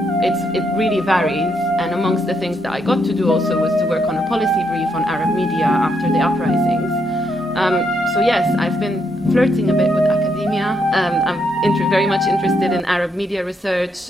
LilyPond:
<<
  \new Staff \with { instrumentName = "Soft synth lead" } { \time 4/4 \key c \minor \tempo 4 = 75 f''4 ees''8 f''2 r8 | ees''4 g''4 aes''2 | f''4 ees''8 f''2 r8 | ees''4 g''4 bes''4 g''8. f''16 | }
  \new Staff \with { instrumentName = "Synth keys" } { \time 4/4 \key c \minor <f g c' d' g'>4 r4. <f g c' d' g'>8. r16 <f g c' d' g'>8 | <f aes bes ees' g'>4. r4 <f aes bes ees' aes'>8 <e gis b cis' fis'>8 <e gis b cis' gis'>8 | <ees g bes c' f'>4. r4 <ees fis g bes c' f'>8. r16 <ees g bes c' f'>8 | <ees g bes c' g'>4. r4 <ees g bes c' g'>8. r16 <f g c' d' g'>8 | }
>>